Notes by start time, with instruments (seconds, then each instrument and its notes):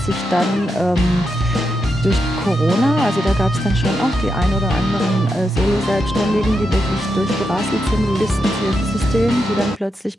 Already playing: lead electric guitar E5
0.11 distorted electric guitar C2 G2 C3, open hi-hat
0.40 distorted electric guitar C2 G2, snare, open hi-hat
0.68 distorted electric guitar C2 G2, open hi-hat
0.96 distorted electric guitar D#2 A#2 D#3, kick, open hi-hat
1.25 distorted electric guitar D#2 A#2, lead electric guitar D#5, open hi-hat
1.41 kick
1.54 distorted electric guitar D#2 A#2, snare, open hi-hat
1.82 distorted electric guitar D#2 A#2, lead electric guitar F5, kick, open hi-hat
2.10 distorted electric guitar D#2 A#2 D#3, kick, open hi-hat
2.40 distorted electric guitar D#2 A#2, lead electric guitar D#5, open hi-hat
2.69 distorted electric guitar D#2 A#2, snare, open hi-hat
2.98 distorted electric guitar D#2 A#2 D#3, lead electric guitar D#5, open hi-hat
3.26 distorted electric guitar D#2 A#2, lead electric guitar D#5, kick, open hi-hat
3.55 distorted electric guitar D#2 A#2, lead electric guitar G5, open hi-hat
3.70 kick
3.84 distorted electric guitar D#2 A#2 D#3, lead electric guitar F5, snare, open hi-hat
4.12 distorted electric guitar D#2 A#2, lead electric guitar D#5, kick, open hi-hat
4.42 distorted electric guitar D#2 A#2, lead electric guitar D#5, kick, open hi-hat
4.70 distorted electric guitar D#2 A#2 D#3, lead electric guitar D#5, kick, open hi-hat
4.99 distorted electric guitar D#2 A#2, snare, open hi-hat
5.09 lead electric guitar D5
5.29 distorted electric guitar D#2 A#2, open hi-hat
5.56 picked electric bass C1, distorted electric guitar C2 G2 C3, kick, open hi-hat
5.83 picked electric bass C1, distorted electric guitar C2 G2, lead electric guitar C5, open hi-hat
6.00 kick
6.14 picked electric bass C1, distorted electric guitar C2 G2, snare, open hi-hat
6.41 picked electric bass C1, distorted electric guitar C2 G2, lead electric guitar E5, kick, open hi-hat
6.71 picked electric bass C1, distorted electric guitar C2 G2 C3, kick, open hi-hat
7.00 picked electric bass C1, distorted electric guitar C2 G2, lead electric guitar D5, open hi-hat
7.29 picked electric bass C1, distorted electric guitar C2 G2, lead electric guitar D5, snare, open hi-hat
7.57 picked electric bass C1, distorted electric guitar C2 G2 C3, lead electric guitar E5, open hi-hat
7.86 picked electric bass C1, distorted electric guitar C2 G2, lead electric guitar C5, kick, open hi-hat
8.15 picked electric bass C1, distorted electric guitar C2 G2, open hi-hat
8.29 lead electric guitar D5, kick
8.43 picked electric bass C1, distorted electric guitar C2 G2 C3, snare, open hi-hat
8.72 distorted electric guitar C2 G2, lead electric guitar E5, kick, open hi-hat
9.00 picked electric bass C1, distorted electric guitar C2 G2, kick, open hi-hat
9.29 picked electric bass C1, distorted electric guitar C2 G2 C3, open hi-hat
9.58 picked electric bass C1, distorted electric guitar C2 G2, snare, open hi-hat